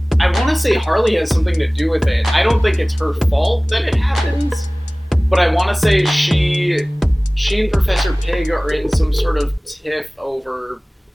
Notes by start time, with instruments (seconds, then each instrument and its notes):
0.12 808-style bass D2, kick, closed hi-hat
0.35 clap, closed hi-hat
0.60 closed hi-hat
0.71 cross-stick
0.83 closed hi-hat
1.07 closed hi-hat
1.31 808-style bass D2, kick, closed hi-hat
1.54 closed hi-hat
1.79 closed hi-hat
2.02 808-style bass D2, kick, cross-stick, closed hi-hat
2.26 clap, closed hi-hat
2.50 808-style bass D2, kick, closed hi-hat
2.74 closed hi-hat
2.98 closed hi-hat
3.21 808-style bass D2, kick, closed hi-hat
3.45 closed hi-hat
3.69 closed hi-hat
3.92 808-style bass D2, kick, closed hi-hat
4.16 clap, closed hi-hat
4.41 closed hi-hat
4.52 cross-stick
4.64 closed hi-hat
4.88 closed hi-hat
5.12 808-style bass D2, kick, closed hi-hat
5.35 closed hi-hat
5.59 closed hi-hat
5.83 808-style bass D3, kick, cross-stick, closed hi-hat
5.91 closed hi-hat
5.99 closed hi-hat
6.07 clap, closed hi-hat
6.31 808-style bass D3, kick, closed hi-hat
6.54 closed hi-hat
6.78 closed hi-hat
7.02 808-style bass G1, kick, closed hi-hat
7.26 closed hi-hat
7.50 closed hi-hat
7.73 808-style bass G1, kick, closed hi-hat
7.97 clap, closed hi-hat
8.22 closed hi-hat
8.33 cross-stick
8.45 closed hi-hat
8.69 closed hi-hat
8.93 808-style bass G1, kick, closed hi-hat
9.16 closed hi-hat
9.40 closed hi-hat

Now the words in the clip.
I want to say Harley has something to do with it. I don't think it's her fault that it happens, but I want to say she, she and Professor Pig are in some sort of tiff over